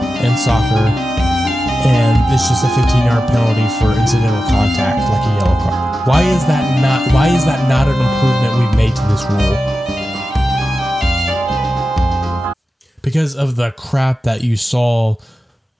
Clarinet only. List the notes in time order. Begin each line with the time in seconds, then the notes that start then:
0.03 C4
0.17 D4
0.50 D#4
0.75 F4
0.87 D4
0.97 C4
1.19 C4
1.45 D4
1.69 C4
1.93 D4
2.17 C4
2.62 F4
2.84 C4
2.98 B3
3.32 C4
3.47 D4
3.82 D#4
4.07 F4
4.29 D#4
4.49 C4
4.74 B3
4.98 G#3
6.13 C4
6.26 B3
6.31 G#3
6.40 B3
6.62 C4
6.75 D4
7.10 D#4
7.33 C4
7.56 B3
7.77 G3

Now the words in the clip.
in soccer, and it's just a 15 yard penalty for incidental contact, like a yellow card? Why is that not why is that not an improvement we've made to this rule? because of the crap that you saw